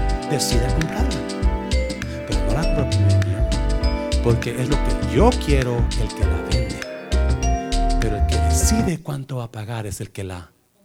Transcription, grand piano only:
0, 0, Header, 1, 2, 480
1, 0, Start_track
1, 0, Key_signature, 1, "major"
1, 0, Tempo, 600000
1, 1136, Time_signature, 4, 2, 24, 8
1, 7107, End_track
2, 0, Start_track
2, 0, Title_t, "Grand piano"
2, 0, Program_c, 0, 0
2, 0, Control_c, 0, 64, 127
2, 0, Note_on_c, 0, 59, 98
2, 0, Note_on_c, 0, 62, 88
2, 0, Note_on_c, 0, 64, 88
2, 0, Note_on_c, 0, 67, 111
2, 394, Note_off_c, 0, 59, 0
2, 396, Note_off_c, 0, 62, 0
2, 397, Note_off_c, 0, 64, 0
2, 400, Note_off_c, 0, 67, 0
2, 411, Note_on_c, 0, 59, 89
2, 415, Note_on_c, 0, 62, 84
2, 417, Note_on_c, 0, 64, 84
2, 424, Note_on_c, 0, 67, 95
2, 629, Note_off_c, 0, 59, 0
2, 631, Note_off_c, 0, 62, 0
2, 632, Note_off_c, 0, 64, 0
2, 635, Note_off_c, 0, 67, 0
2, 651, Note_on_c, 0, 59, 96
2, 656, Note_on_c, 0, 62, 83
2, 663, Note_on_c, 0, 64, 80
2, 665, Note_on_c, 0, 67, 94
2, 757, Note_off_c, 0, 59, 0
2, 759, Note_off_c, 0, 62, 0
2, 763, Note_off_c, 0, 64, 0
2, 764, Note_off_c, 0, 67, 0
2, 787, Note_on_c, 0, 59, 94
2, 792, Note_on_c, 0, 62, 87
2, 796, Note_on_c, 0, 64, 87
2, 803, Note_on_c, 0, 67, 107
2, 1109, Note_off_c, 0, 59, 0
2, 1112, Note_off_c, 0, 62, 0
2, 1113, Note_off_c, 0, 64, 0
2, 1117, Note_off_c, 0, 67, 0
2, 1129, Note_on_c, 0, 47, 74
2, 1141, Note_on_c, 0, 62, 71
2, 1145, Control_c, 0, 64, 0
2, 1150, Note_on_c, 0, 64, 68
2, 1159, Note_on_c, 0, 69, 89
2, 1281, Control_c, 0, 64, 127
2, 1828, Note_off_c, 0, 47, 0
2, 1833, Note_off_c, 0, 62, 0
2, 1838, Note_off_c, 0, 64, 0
2, 1843, Note_off_c, 0, 69, 0
2, 1850, Note_on_c, 0, 59, 84
2, 1856, Note_on_c, 0, 62, 74
2, 1867, Note_on_c, 0, 64, 75
2, 1879, Note_on_c, 0, 69, 92
2, 2788, Note_off_c, 0, 59, 0
2, 2791, Note_off_c, 0, 62, 0
2, 2797, Note_off_c, 0, 64, 0
2, 2803, Note_off_c, 0, 69, 0
2, 2814, Note_on_c, 0, 59, 84
2, 2821, Note_on_c, 0, 62, 76
2, 2827, Note_on_c, 0, 64, 78
2, 2832, Note_on_c, 0, 69, 90
2, 3030, Note_off_c, 0, 59, 0
2, 3034, Note_off_c, 0, 62, 0
2, 3037, Note_off_c, 0, 64, 0
2, 3039, Note_off_c, 0, 69, 0
2, 3045, Note_on_c, 0, 59, 90
2, 3056, Note_on_c, 0, 62, 77
2, 3064, Note_on_c, 0, 64, 78
2, 3074, Note_on_c, 0, 69, 95
2, 3746, Note_off_c, 0, 59, 0
2, 3751, Note_off_c, 0, 62, 0
2, 3755, Note_off_c, 0, 64, 0
2, 3760, Note_off_c, 0, 69, 0
2, 3761, Note_on_c, 0, 59, 97
2, 3771, Note_on_c, 0, 62, 88
2, 3783, Note_on_c, 0, 64, 95
2, 3789, Note_on_c, 0, 69, 105
2, 4943, Note_off_c, 0, 59, 0
2, 4948, Note_off_c, 0, 62, 0
2, 4955, Note_off_c, 0, 64, 0
2, 4958, Note_off_c, 0, 69, 0
2, 4968, Note_on_c, 0, 60, 82
2, 4980, Note_on_c, 0, 65, 78
2, 4986, Control_c, 0, 64, 0
2, 4989, Note_on_c, 0, 67, 74
2, 4998, Note_on_c, 0, 70, 85
2, 5134, Control_c, 0, 64, 127
2, 5667, Note_off_c, 0, 60, 0
2, 5673, Note_off_c, 0, 65, 0
2, 5678, Note_off_c, 0, 67, 0
2, 5682, Note_off_c, 0, 70, 0
2, 5687, Note_on_c, 0, 60, 84
2, 5697, Note_on_c, 0, 65, 78
2, 5702, Note_on_c, 0, 67, 76
2, 5716, Note_on_c, 0, 70, 93
2, 6626, Note_off_c, 0, 60, 0
2, 6631, Note_off_c, 0, 65, 0
2, 6634, Note_off_c, 0, 67, 0
2, 6641, Note_off_c, 0, 70, 0
2, 6653, Note_on_c, 0, 60, 82
2, 6659, Note_on_c, 0, 65, 80
2, 6662, Note_on_c, 0, 67, 76
2, 6667, Note_on_c, 0, 70, 91
2, 6869, Note_off_c, 0, 60, 0
2, 6872, Note_off_c, 0, 65, 0
2, 6874, Note_off_c, 0, 67, 0
2, 6877, Note_off_c, 0, 70, 0
2, 6882, Note_on_c, 0, 60, 91
2, 6891, Note_on_c, 0, 65, 81
2, 6899, Note_on_c, 0, 67, 84
2, 6911, Note_on_c, 0, 70, 95
2, 7107, Note_off_c, 0, 60, 0
2, 7107, Note_off_c, 0, 65, 0
2, 7107, Note_off_c, 0, 67, 0
2, 7107, Note_off_c, 0, 70, 0
2, 7107, End_track
0, 0, End_of_file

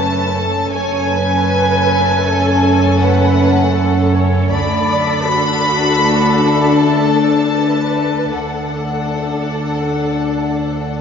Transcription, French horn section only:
0, 0, Header, 1, 2, 480
1, 0, Start_track
1, 0, Tempo, 759494
1, 466, Time_signature, 5, 2, 24, 8
1, 6953, End_track
2, 0, Start_track
2, 0, Title_t, "French horn section"
2, 0, Program_c, 0, 60
2, 0, Note_on_c, 0, 57, 73
2, 0, Note_on_c, 0, 61, 70
2, 439, Note_off_c, 0, 57, 0
2, 439, Note_off_c, 0, 61, 0
2, 465, Note_on_c, 0, 57, 78
2, 465, Note_on_c, 0, 61, 86
2, 2761, Note_off_c, 0, 57, 0
2, 2761, Note_off_c, 0, 61, 0
2, 2869, Note_on_c, 0, 57, 88
2, 2869, Note_on_c, 0, 62, 78
2, 5242, Note_off_c, 0, 57, 0
2, 5242, Note_off_c, 0, 62, 0
2, 5264, Note_on_c, 0, 57, 57
2, 5264, Note_on_c, 0, 62, 62
2, 6953, Note_off_c, 0, 57, 0
2, 6953, Note_off_c, 0, 62, 0
2, 6953, End_track
0, 0, End_of_file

